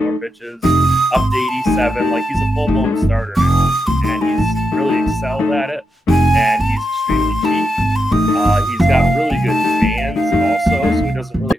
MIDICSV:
0, 0, Header, 1, 4, 480
1, 0, Start_track
1, 0, Tempo, 678733
1, 455, Time_signature, 4, 2, 24, 8
1, 8150, End_track
2, 0, Start_track
2, 0, Title_t, "Flute"
2, 0, Program_c, 0, 73
2, 450, Note_on_c, 0, 87, 113
2, 812, Note_on_c, 0, 84, 96
2, 823, Note_off_c, 0, 87, 0
2, 923, Note_off_c, 0, 84, 0
2, 927, Note_on_c, 0, 84, 97
2, 1050, Note_on_c, 0, 81, 86
2, 1061, Note_off_c, 0, 84, 0
2, 1165, Note_on_c, 0, 80, 100
2, 1176, Note_off_c, 0, 81, 0
2, 1285, Note_on_c, 0, 81, 82
2, 1296, Note_off_c, 0, 80, 0
2, 2132, Note_off_c, 0, 81, 0
2, 2375, Note_on_c, 0, 87, 113
2, 2735, Note_on_c, 0, 84, 93
2, 2745, Note_off_c, 0, 87, 0
2, 2851, Note_off_c, 0, 84, 0
2, 2855, Note_on_c, 0, 84, 91
2, 2979, Note_on_c, 0, 80, 90
2, 2990, Note_off_c, 0, 84, 0
2, 3099, Note_on_c, 0, 81, 99
2, 3109, Note_off_c, 0, 80, 0
2, 3213, Note_off_c, 0, 81, 0
2, 3217, Note_on_c, 0, 81, 73
2, 4031, Note_off_c, 0, 81, 0
2, 4315, Note_on_c, 0, 80, 105
2, 4671, Note_on_c, 0, 81, 87
2, 4681, Note_off_c, 0, 80, 0
2, 4787, Note_on_c, 0, 84, 99
2, 4798, Note_off_c, 0, 81, 0
2, 5267, Note_on_c, 0, 81, 94
2, 5278, Note_off_c, 0, 84, 0
2, 5627, Note_on_c, 0, 84, 97
2, 5638, Note_off_c, 0, 81, 0
2, 5745, Note_on_c, 0, 87, 113
2, 5755, Note_off_c, 0, 84, 0
2, 6224, Note_on_c, 0, 77, 94
2, 6234, Note_off_c, 0, 87, 0
2, 6577, Note_on_c, 0, 80, 86
2, 6588, Note_off_c, 0, 77, 0
2, 6695, Note_off_c, 0, 80, 0
2, 6699, Note_on_c, 0, 81, 101
2, 7057, Note_on_c, 0, 77, 78
2, 7068, Note_off_c, 0, 81, 0
2, 7174, Note_off_c, 0, 77, 0
2, 7178, Note_on_c, 0, 77, 91
2, 7870, Note_off_c, 0, 77, 0
2, 8150, End_track
3, 0, Start_track
3, 0, Title_t, "Hollow-body jazz guitar"
3, 0, Program_c, 1, 26
3, 0, Note_on_c, 1, 57, 76
3, 0, Note_on_c, 1, 63, 85
3, 0, Note_on_c, 1, 69, 94
3, 107, Note_off_c, 1, 57, 0
3, 109, Note_off_c, 1, 63, 0
3, 111, Note_off_c, 1, 69, 0
3, 445, Note_on_c, 1, 57, 80
3, 451, Note_on_c, 1, 63, 83
3, 455, Note_on_c, 1, 67, 82
3, 587, Note_off_c, 1, 57, 0
3, 590, Note_off_c, 1, 63, 0
3, 592, Note_off_c, 1, 67, 0
3, 1171, Note_on_c, 1, 57, 74
3, 1177, Note_on_c, 1, 63, 85
3, 1178, Note_on_c, 1, 67, 95
3, 1310, Note_off_c, 1, 57, 0
3, 1313, Note_off_c, 1, 63, 0
3, 1314, Note_off_c, 1, 67, 0
3, 1410, Note_on_c, 1, 57, 65
3, 1413, Note_on_c, 1, 63, 77
3, 1417, Note_on_c, 1, 67, 80
3, 1550, Note_off_c, 1, 57, 0
3, 1552, Note_off_c, 1, 63, 0
3, 1554, Note_off_c, 1, 67, 0
3, 1889, Note_on_c, 1, 57, 69
3, 1896, Note_on_c, 1, 63, 73
3, 1898, Note_on_c, 1, 67, 80
3, 2000, Note_off_c, 1, 57, 0
3, 2004, Note_off_c, 1, 63, 0
3, 2005, Note_off_c, 1, 67, 0
3, 2009, Note_on_c, 1, 69, 84
3, 2014, Note_on_c, 1, 63, 70
3, 2020, Note_on_c, 1, 57, 72
3, 2156, Note_off_c, 1, 69, 0
3, 2159, Note_off_c, 1, 63, 0
3, 2161, Note_off_c, 1, 57, 0
3, 2854, Note_on_c, 1, 57, 67
3, 2858, Note_on_c, 1, 63, 63
3, 2862, Note_on_c, 1, 67, 63
3, 2963, Note_off_c, 1, 57, 0
3, 2966, Note_off_c, 1, 63, 0
3, 2967, Note_off_c, 1, 67, 0
3, 2979, Note_on_c, 1, 67, 79
3, 2983, Note_on_c, 1, 63, 84
3, 2986, Note_on_c, 1, 57, 69
3, 3116, Note_off_c, 1, 67, 0
3, 3118, Note_off_c, 1, 63, 0
3, 3119, Note_off_c, 1, 57, 0
3, 3336, Note_on_c, 1, 57, 69
3, 3341, Note_on_c, 1, 63, 66
3, 3346, Note_on_c, 1, 67, 69
3, 3445, Note_off_c, 1, 57, 0
3, 3447, Note_off_c, 1, 63, 0
3, 3450, Note_off_c, 1, 67, 0
3, 3458, Note_on_c, 1, 67, 97
3, 3463, Note_on_c, 1, 63, 84
3, 3466, Note_on_c, 1, 57, 75
3, 3595, Note_off_c, 1, 67, 0
3, 3598, Note_off_c, 1, 63, 0
3, 3600, Note_off_c, 1, 57, 0
3, 3813, Note_on_c, 1, 57, 92
3, 3817, Note_on_c, 1, 63, 94
3, 3821, Note_on_c, 1, 69, 91
3, 3953, Note_off_c, 1, 57, 0
3, 3955, Note_off_c, 1, 63, 0
3, 3957, Note_off_c, 1, 69, 0
3, 4292, Note_on_c, 1, 57, 77
3, 4298, Note_on_c, 1, 63, 90
3, 4302, Note_on_c, 1, 67, 99
3, 4433, Note_off_c, 1, 57, 0
3, 4436, Note_off_c, 1, 63, 0
3, 4438, Note_off_c, 1, 67, 0
3, 5014, Note_on_c, 1, 57, 76
3, 5018, Note_on_c, 1, 63, 92
3, 5022, Note_on_c, 1, 67, 89
3, 5154, Note_off_c, 1, 57, 0
3, 5156, Note_off_c, 1, 63, 0
3, 5158, Note_off_c, 1, 67, 0
3, 5253, Note_on_c, 1, 57, 81
3, 5260, Note_on_c, 1, 63, 83
3, 5263, Note_on_c, 1, 67, 80
3, 5393, Note_off_c, 1, 57, 0
3, 5397, Note_off_c, 1, 63, 0
3, 5398, Note_off_c, 1, 67, 0
3, 5736, Note_on_c, 1, 57, 60
3, 5742, Note_on_c, 1, 63, 62
3, 5746, Note_on_c, 1, 67, 61
3, 5845, Note_off_c, 1, 57, 0
3, 5848, Note_off_c, 1, 63, 0
3, 5850, Note_off_c, 1, 67, 0
3, 5855, Note_on_c, 1, 69, 84
3, 5862, Note_on_c, 1, 63, 87
3, 5864, Note_on_c, 1, 57, 72
3, 5994, Note_off_c, 1, 69, 0
3, 5997, Note_off_c, 1, 63, 0
3, 5999, Note_off_c, 1, 57, 0
3, 6701, Note_on_c, 1, 57, 71
3, 6707, Note_on_c, 1, 63, 68
3, 6710, Note_on_c, 1, 67, 71
3, 6807, Note_off_c, 1, 57, 0
3, 6810, Note_off_c, 1, 63, 0
3, 6811, Note_off_c, 1, 67, 0
3, 6820, Note_on_c, 1, 67, 80
3, 6824, Note_on_c, 1, 63, 70
3, 6829, Note_on_c, 1, 57, 60
3, 6956, Note_off_c, 1, 67, 0
3, 6958, Note_off_c, 1, 63, 0
3, 6960, Note_off_c, 1, 57, 0
3, 7181, Note_on_c, 1, 57, 56
3, 7185, Note_on_c, 1, 63, 69
3, 7190, Note_on_c, 1, 67, 75
3, 7287, Note_off_c, 1, 57, 0
3, 7289, Note_off_c, 1, 63, 0
3, 7289, Note_off_c, 1, 67, 0
3, 7297, Note_on_c, 1, 67, 81
3, 7300, Note_on_c, 1, 63, 85
3, 7306, Note_on_c, 1, 57, 70
3, 7434, Note_off_c, 1, 67, 0
3, 7436, Note_off_c, 1, 63, 0
3, 7439, Note_off_c, 1, 57, 0
3, 7656, Note_on_c, 1, 57, 92
3, 7660, Note_on_c, 1, 63, 97
3, 7665, Note_on_c, 1, 69, 92
3, 7799, Note_off_c, 1, 57, 0
3, 7802, Note_off_c, 1, 63, 0
3, 7804, Note_off_c, 1, 69, 0
3, 8150, End_track
4, 0, Start_track
4, 0, Title_t, "Upright bass"
4, 0, Program_c, 2, 32
4, 456, Note_on_c, 2, 29, 102
4, 642, Note_off_c, 2, 29, 0
4, 820, Note_on_c, 2, 32, 81
4, 911, Note_off_c, 2, 32, 0
4, 1180, Note_on_c, 2, 33, 75
4, 1365, Note_off_c, 2, 33, 0
4, 1659, Note_on_c, 2, 32, 75
4, 1844, Note_off_c, 2, 32, 0
4, 1897, Note_on_c, 2, 33, 90
4, 1991, Note_off_c, 2, 33, 0
4, 2138, Note_on_c, 2, 31, 85
4, 2231, Note_off_c, 2, 31, 0
4, 2381, Note_on_c, 2, 29, 105
4, 2566, Note_off_c, 2, 29, 0
4, 2741, Note_on_c, 2, 36, 83
4, 2833, Note_off_c, 2, 36, 0
4, 3099, Note_on_c, 2, 33, 84
4, 3285, Note_off_c, 2, 33, 0
4, 3579, Note_on_c, 2, 33, 79
4, 3766, Note_off_c, 2, 33, 0
4, 4301, Note_on_c, 2, 29, 108
4, 4487, Note_off_c, 2, 29, 0
4, 4662, Note_on_c, 2, 32, 78
4, 4755, Note_off_c, 2, 32, 0
4, 5021, Note_on_c, 2, 33, 81
4, 5207, Note_off_c, 2, 33, 0
4, 5502, Note_on_c, 2, 32, 84
4, 5687, Note_off_c, 2, 32, 0
4, 5741, Note_on_c, 2, 33, 103
4, 5834, Note_off_c, 2, 33, 0
4, 5978, Note_on_c, 2, 31, 95
4, 6072, Note_off_c, 2, 31, 0
4, 6221, Note_on_c, 2, 29, 111
4, 6406, Note_off_c, 2, 29, 0
4, 6584, Note_on_c, 2, 36, 78
4, 6675, Note_off_c, 2, 36, 0
4, 6943, Note_on_c, 2, 33, 82
4, 7128, Note_off_c, 2, 33, 0
4, 7303, Note_on_c, 2, 41, 91
4, 7394, Note_off_c, 2, 41, 0
4, 7540, Note_on_c, 2, 41, 101
4, 7633, Note_off_c, 2, 41, 0
4, 7660, Note_on_c, 2, 39, 93
4, 7752, Note_off_c, 2, 39, 0
4, 7779, Note_on_c, 2, 36, 77
4, 7872, Note_off_c, 2, 36, 0
4, 8021, Note_on_c, 2, 33, 87
4, 8113, Note_off_c, 2, 33, 0
4, 8150, End_track
0, 0, End_of_file